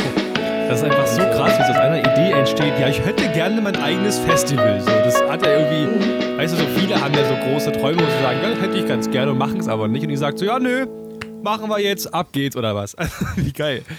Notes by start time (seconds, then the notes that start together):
Already playing: D#3 F#3 B3 D#4 F#4
0.17 snare
0.35 A1 A2 E3 A3 C#4 A4, kick, ride
0.90 E3 A3 C#4 C#5, ride
0.94 A4
1.19 E5
1.46 E3 A3 C#4 E5, snare, ride
1.50 A4
1.60 F#5
1.75 E5
2.04 E1 A2 E3 A3 C#4 A4 E5, kick, ride
2.33 C#5
2.60 E3 A3 C#4 A4 B4, ride
2.89 A3 C#4 A4
3.17 E3 A3 C#4 A4, snare, ride
3.46 A3 C#4 A4
3.74 B1 B2 F#3 B3 D#4 F#4, kick, ride
4.29 F#3 B3 D#4 F#4 C#5, ride
4.58 D#5
4.86 F#3 B3 D#4 F#4 D#5, snare, ride
5.15 C#5
5.42 F#1 B2 F#3 B3 D#4 F#4 D#5, kick, ride
6.00 C#2 F#3 B3 D#4 F#4, snare
6.20 snare
6.55 B1 F#3 B3 D#4 F#4, snare
6.76 snare
6.84 B3 D#4 F#4
6.95 snare
7.07 A2
7.13 A1 E3 A4, kick, snare
7.17 A3
7.22 C#4
7.26 A4
7.93 A2
7.98 A1 E3 A4, kick, crash
8.03 A3 C#4
8.11 A4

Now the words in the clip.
Oh. Das ist einfach und, so krass, ähm, wie es aus einer Idee entsteht. Ja, ich hätte gerne mein eigenes Festival. So, das hat ja irgendwie, mhm. weißt du, so viele haben ja so große Träume und so sagen, ja, das hätte ich ganz gerne und machen es aber nicht. Und ich sage so, ja, nö, machen wir jetzt, ab geht's oder was? wie geil.